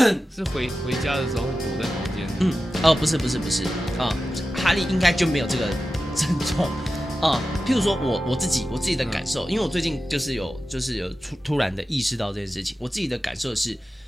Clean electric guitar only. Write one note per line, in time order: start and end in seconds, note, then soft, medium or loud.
0.46 1.85 F3 medium
0.69 1.13 G3 medium
0.91 1.58 C4 medium
1.14 1.81 G3 medium
1.37 3.19 F4 medium
1.59 2.05 C4 medium
1.82 2.05 G3 medium
2.06 2.27 A#2 medium
2.28 3.42 A#2 medium
2.51 2.96 F3 medium
2.75 3.41 A#3 medium
2.97 3.65 F3 medium
3.20 4.11 D4 medium
3.42 3.88 A#3 medium
3.66 4.34 F3 medium
3.89 4.11 A#3 medium
4.11 5.26 C3 medium
4.35 4.80 F3 medium
4.57 5.24 C4 medium
4.80 5.48 F3 medium
5.02 7.78 F4 medium
5.25 5.70 C4 medium
5.48 6.39 F3 medium
5.71 5.94 C4 medium
5.94 6.15 D3 medium
6.16 6.61 D3 medium
6.39 7.07 F3 medium
6.62 7.30 D3 medium
6.85 7.77 A3 medium
7.08 7.53 F3 medium
7.31 7.75 D3 medium
7.54 7.75 F3 medium
7.76 11.82 F3 medium
7.76 11.84 G3 medium
7.76 11.84 C4 medium
7.76 11.85 F4 medium
7.76 11.86 A4 medium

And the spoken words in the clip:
是回回家的时候会躲在房间。嗯，哦，不是不是不是啊，哦，哈利应该就没有这个症状啊。譬如说我我自己我自己的感受，嗯，因为我最近就是有就是有突突然的意识到这件事情，我自己的感受是。